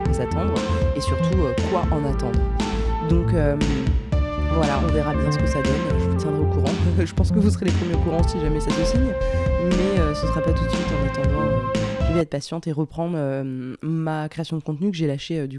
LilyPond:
<<
  \new Staff \with { instrumentName = "Analog synth lead" } { \time 4/4 \key c \mixolydian \tempo 4 = 118 a'4 c''4 c''4 a'4 | g'4 a'2~ a'8 r8 | d''4. d''8 c''4. a'8 | g'4 r2 r8 g'8 |
a'4 c''4 c''4 d''4 | c''2.~ c''8 e''8 | }
  \new Staff \with { instrumentName = "Analog synth bass" } { \clef bass \time 4/4 \key c \mixolydian e,16 r16 e,16 e,16 r16 e,16 e,16 r16 e,16 e16 e,16 r16 e,16 r16 e,16 r16 | a,,16 r16 a,,16 a,,16 r16 a,,16 a,,16 r16 a,,16 a,16 a,,16 r16 a,,16 r16 a,,16 r16 | d,16 r16 d,16 d,16 r16 d,16 d,16 r16 d,16 d16 d,16 r16 d,16 r16 f,8~ | f,16 r16 f,16 f,16 r16 f,16 f,16 r16 f,16 f16 f,16 r16 f,16 r16 f,16 r16 |
e,,16 r16 e,,16 e,,16 r16 e,,16 e,,16 r16 e,,16 e,16 e,,16 r16 e,,16 r16 e,,16 r16 | a,,16 r16 a,,16 a,,16 r16 a,,16 a,,16 r16 a,,16 a,16 a,,16 r16 a,,16 r16 a,,16 r16 | }
  \new DrumStaff \with { instrumentName = "Drums" } \drummode { \time 4/4 bd4 sn8 bd8 r8 bd8 sn8 bd8 | r8 bd8 sn4 bd4 sn8 bd8 | bd4 sn8 bd8 r8 bd8 sn8 bd8 | r4 sn4 bd4 sn8 bd8 |
bd4 sn8 bd8 r8 bd8 sn8 bd8 | r8 bd8 sn4 bd4 sn8 bd8 | }
>>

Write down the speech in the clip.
quoi s'attendre et surtout quoi en attendre. Donc voilà, on verra bien ce que ça donne. Je vous tiendrai au courant. je pense que vous serez les premiers au courant si jamais ça se signe, mais euh, ce sera pas tout de suite. En attendant, euh, je vais être patiente et reprendre euh, ma création de contenu que j'ai lâchée du